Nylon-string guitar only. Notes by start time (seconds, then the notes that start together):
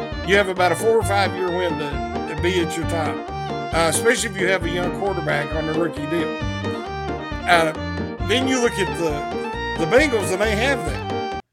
0.33 A#3 D#4 G4 A#4
0.79 A#3 D#4 G4 A#4
1.24 A#3 D4 G4 A#4
1.69 A#3 D4 G4 A#4
2.14 A#3 D#4 G4 A#4
2.59 A#3 D#4 G4 A#4
3.04 A#3 D4 G4 A#4
3.49 A#3 D4 G4 A#4
3.94 A#3 D4 G4 A#4
4.40 A#3 D4 G4 A#4
4.84 A#3 D4 G4 A#4
5.29 A#3 D4 G4 A#4
5.73 A#3 D#4 G4 A#4
6.18 A#3 D#4 G4 A#4
6.64 A#3 D4 G4 A#4
7.08 A#3 D4 G4 A#4
7.52 A#3 D#4 G4 A#4
7.99 A#3 D#4 G4 A#4
8.43 A#3 D4 G4 A#4
8.87 A#3 D4 G4 A#4
9.33 A#3 D#4 G4 A#4
9.78 A#3 D#4 G4 A#4
10.22 A#3 D4 G4 A#4
10.66 A#3 D4 G4 A#4
11.10 A#3 D4 G4 A#4